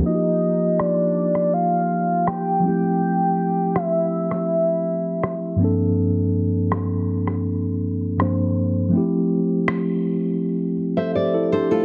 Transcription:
<<
  \new Staff \with { instrumentName = "Soft synth lead" } { \time 4/4 \key f \major \tempo 4 = 81 ees''4 d''4 f''4 g''4~ | g''4 e''2~ e''8 r8 | r1 | r1 | }
  \new Staff \with { instrumentName = "Nylon-string guitar" } { \time 4/4 \key f \major r1 | r1 | r1 | r2 r8. <c'' e''>16 d''8 <a' c''>16 <f' a'>16 | }
  \new Staff \with { instrumentName = "Tine electric piano" } { \time 4/4 \key f \major << { r1 | r1 | r1 | r2 r8. <a' e''>16 <g' c''>16 <e' a'>16 <d' g'>16 <a e'>16 | } \\ { <f bes ees' f' ges' g'>2.~ <f bes ees' f' ges' g'>8 <f g a c' e' g'>8~ | <f g a c' e' g'>2.~ <f g a c' e' g'>8 <g, f bes c' d' a'>8~ | <g, f bes c' d' a'>2. <g, f bes c' d' c''>4 | <f a c' e' g'>1 | } >> }
  \new DrumStaff \with { instrumentName = "Drums" } \drummode { \time 4/4 r4 ss8. ss16 r4 ss4 | r4 ss8. ss16 r4 ss4 | r4 ss8. ss16 r4 ss4 | r4 ss4 r4 r4 | }
>>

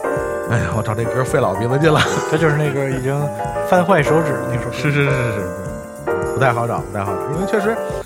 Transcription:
<<
  \new Staff \with { instrumentName = "Grand piano" } { \time 6/8 \key bes \major \tempo 4. = 60 << { <a' ees''>16 r2 <f'' bes''>16 <d'' g''>16 <c'' f''>16~ | <c'' f''>16 r4. <d'' aes''>16 <b' f'' aes''>16 <aes' d''>16 f''16 <f' b'>16~ | <f' b'>16 r2 r8. | r2 <d'' g''>16 <c'' f''>16 <a' d''>16 <g' c''>16 | } \\ { <des' d' g' bes' c''>4~ <des' d' g' bes' c''>16 r16 <d' g' bes' des'' d''>4~ <d' g' bes' des'' d''>16 r16 | <f' g' aes' bes' b'>4~ <f' g' aes' bes' b'>16 r4. r16 | <d' ees' bes' c''>4~ <d' ees' bes' c''>16 r16 <d' ees' bes' c''>4~ <d' ees' bes' c''>16 r16 | <ees' f' g' bes'>4~ <ees' f' g' bes'>16 r16 <ees' f' g' a'>4~ <ees' f' g' a'>16 r16 | } >> }
  \new Staff \with { instrumentName = "Grand piano" } { \clef bass \time 6/8 \key bes \major <bes,, bes,>2. | <b,, b,>2. | <c, c>2. | <f,, f,>2. | }
>>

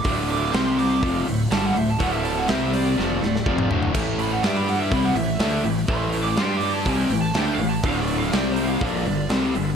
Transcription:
<<
  \new Staff \with { instrumentName = "Lead electric guitar" } { \time 4/4 \key a \dorian \tempo 4 = 123 d'''8 d'''8 c'''8 d'''4 r8 a''16 fis''16 e''16 a''16 | fis''16 e''16 a''16 fis''16 e''8 d''2 r8 | r8 b''16 fis''16 e''16 b''16 fis''16 e''16 b''16 fis''16 e''8 e''8 r8 | \tuplet 3/2 { c'''8 r8 d'''8 c'''8 d'''8 a''8 gis''8 g''8 a''8 g''8 f''8 a''8 } |
\tuplet 3/2 { f''8 d''8 f''8 d''8 c''8 f''8 } d''4 r4 | }
  \new Staff \with { instrumentName = "Tonewheel organ" } { \time 4/4 \key a \dorian <e' fis' c''>8 <e' fis' c''>8 <c' g' c''>8 <c' g' c''>8 <e' fis' c''>8 <e' fis' c''>8 <e' fis' d''>8 <e' fis' c''>8 | <e' fis' a'>8 <e' fis' c''>8 <c' g' c''>8 <c' g' d''>8 <e' fis' c''>8 <e' fis' c''>8 <e' fis' c''>8 <e' fis' c''>8 | <cis' g' b'>8 <cis' g' a'>8 <d' g' d''>8 <d' g' a'>8 <cis' g' b'>8 <cis' g' b'>8 <cis' g' b'>8 <cis' g' b'>8 | <cis' g' a'>8 <cis' g' b'>8 <d' g' d''>8 <d' g' d''>8 <cis' g' b'>8 <cis' g' b'>8 <cis' g' b'>8 <cis' g' b'>8 |
<e' fis' c''>8 <e' fis' a'>8 <c' g' c''>8 <c' g' c''>8 <f' a' b'>8 <f' a' b'>8 <f' a' b'>8 <f' a' b'>8 | }
  \new Staff \with { instrumentName = "Distorted electric guitar" } { \clef bass \time 4/4 \key a \dorian <d, a, d>4 <c g c'>4 <f, c f>8 <d, a,>8 <g, d g>8 <d, a,>8 | <d, a, d>4 <c g c'>4 <f, c f>8 <d, a,>8 <f, c f>8 <d, a, d>8 | <a, e a>4 <g d' g'>4 <c g c'>8 <a, e>8 <d a d'>8 <a, e>8 | <a, e a>4 <g d' g'>4 <c g c'>8 <a, e>8 <d a d'>8 <a, e>8 |
<d, a, d>4 <c g c'>4 <bes, f bes>8 <g, d>8 <c g c'>8 <g, d>8 | }
  \new Staff \with { instrumentName = "Fingered electric bass" } { \clef bass \time 4/4 \key a \dorian d,,4 c,4 f,,8 d,,8 g,,8 d,,8 | d,,4 c,4 f,,8 d,,8 f,,8 d,,8 | a,,4 g,4 c,8 a,,8 d,8 a,,8 | a,,4 g,4 c,8 a,,8 d,8 a,,8 |
d,,4 c,4 bes,,8 g,,8 c,8 g,,8 | }
  \new DrumStaff \with { instrumentName = "Drums" } \drummode { \time 4/4 <hho bd>8 hho8 <hho sn>8 hho8 <hho bd>8 hho8 <hho sn>8 hho8 | <hho bd>8 hho8 <hho sn>8 hho8 sn16 tommh16 sn16 sn16 bd16 toml16 tomfh16 tomfh16 | <cymc bd>8 hho8 <hho sn>8 hho8 <hho bd>8 hho8 <hho sn>8 hho8 | <hho bd>8 hho8 <hho sn>8 hho8 <hho bd>8 hho8 <hho sn>8 hho8 |
<hho bd>8 hho8 <hho sn>8 hho8 <hho bd>8 hho8 <hho sn>8 hho8 | }
>>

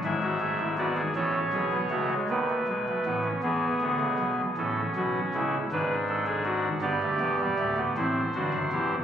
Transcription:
<<
  \new Staff \with { instrumentName = "Pipe organ" } { \time 6/8 \key b \minor \tempo 4. = 53 << { e''4 d''8 cis''4. | r2. | r2. | \key g \major d''4. c''4. | } \\ { e'16 fis'16 gis'16 e'16 fis'16 gis'16 a'8 gis'8 fis'8 | b'4. gis'4. | a'8 fis'8 e'8 b'8 a'16 gis'16 fis'8 | g'4. e'8 fis'8 g'8 | } >> }
  \new Staff \with { instrumentName = "Pipe organ" } { \clef bass \time 6/8 \key b \minor << { gis8 a8 b8 cis'8. b16 a16 gis16 | b16 a16 gis16 a16 b16 cis'16 b4. | cis'4. d'4. | \key g \major b16 a16 b16 g16 a16 b16 c'8 d'8 e'8 | } \\ { <gis,, gis,>4. <a,, a,>8 <b,, b,>8 <cis, cis>8 | <dis, dis>8 <b,, b,>8 <a,, a,>8 <e, e>8 <d, d>16 <cis, cis>16 <b,, b,>8 | <a,, a,>8 <b,, b,>8 <cis, cis>8 <gis,, gis,>4. | <g,, g,>8 <e,, e,>8 <d,, d,>8 <a,, a,>8 <g,, g,>16 <fis,, fis,>16 <e,, e,>8 | } >> }
>>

